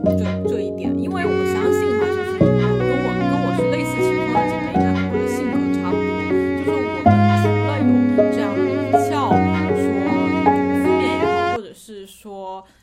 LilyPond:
<<
  \new Staff \with { instrumentName = "Felt piano" } { \time 6/8 \key ges \major \tempo 4. = 52 << { ees''2. | cis''4. b'4 aes''8 | ges''2. | f''4. ees''4 f''8 |
ges''4. aes''4. | } \\ { ges,8 aes'8 des'8 aes'8 ges'8 aes'8 | b,,8 b'8 cis'4 fis'8 b'8 | ges,8 aes'8 des'8 aes'8 ges'8 aes'8 | aes,8 aes'8 ces'8 aes'8 ges'8 aes'8 |
ges,8 aes'8 des'8 aes'8 ges'8 aes'8 | } >> }
  \new Staff \with { instrumentName = "Cello" } { \time 6/8 \key ges \major r4. ges'8 aes'8 ges'8 | aes'8 fis'8 f'8 ees'4. | des'8 ces'8 des'8 ees'8 des'8 ees'8 | f'8 ees'8 des'2 |
ees'8 des'8 ees'8 des'8 ees'8 f'8 | }
>>